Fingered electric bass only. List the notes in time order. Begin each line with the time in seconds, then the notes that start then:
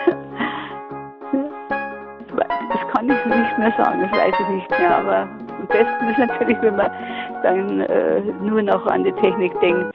0.11 C#2
0.91 C#2
1.70 C#2
2.50 G#1
3.29 G#1
4.10 D#2
4.89 C#2
5.69 G#1
6.49 F#2
7.29 C#2
8.09 F#2
8.88 C#2
9.68 G#2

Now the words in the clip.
Das wei- Das kann ich nicht mehr sagen, das weiß ich nicht mehr. Aber am besten ist natürlich, wenn man dann äh, nur noch an die Technik denkt.